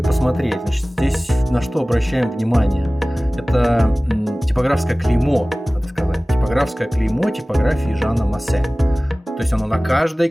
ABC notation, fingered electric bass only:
X:1
M:4/4
L:1/16
Q:1/4=96
K:C#m
V:1 name="Fingered electric bass" clef=bass
E,,4- E,, z E,,2 B,,,3 z4 z | C,,4- C,, z B,,,2 C,,3 z3 E,,2- | E,,4- E,, z E,,2 B,,,3 z4 z | C,,4- C,, z B,,,2 C,,3 z3 E,,2 |]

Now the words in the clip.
посмотреть. Значит, здесь на что обращаем внимание? Это типографское клеймо, надо сказать. Типографское клеймо типографии Жана Массе. То есть оно на каждой